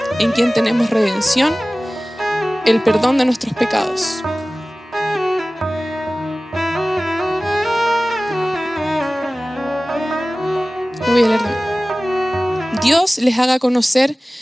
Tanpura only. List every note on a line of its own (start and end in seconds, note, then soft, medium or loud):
0.00 1.19 D#2 medium
0.00 1.75 A#2 medium
0.00 0.10 D#3 medium
0.10 0.66 D#3 medium
0.66 2.29 D#3 medium
1.20 3.38 D#2 medium
1.75 3.91 A#2 medium
2.29 2.83 D#3 medium
2.83 4.46 D#3 medium
3.38 7.21 D#2 medium
3.92 5.61 A#2 medium
4.46 4.99 D#3 medium
4.99 6.15 D#3 medium
5.61 7.74 A#2 medium
6.15 6.68 D#3 medium
6.68 8.27 D#3 medium
7.21 9.33 D#2 medium
7.74 9.85 A#2 medium
8.27 8.80 D#3 medium
8.80 10.38 D#3 medium
9.33 11.43 D#2 medium
9.85 11.95 A#2 medium
10.38 10.91 D#3 medium
10.91 12.48 D#3 medium
11.43 12.98 D#2 medium
11.95 12.98 A#2 medium
12.48 12.98 D#3 medium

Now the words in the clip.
en quien tenemos redención, el perdón de nuestros pecados. Lo voy a leer de nuevo. Dios les haga conocer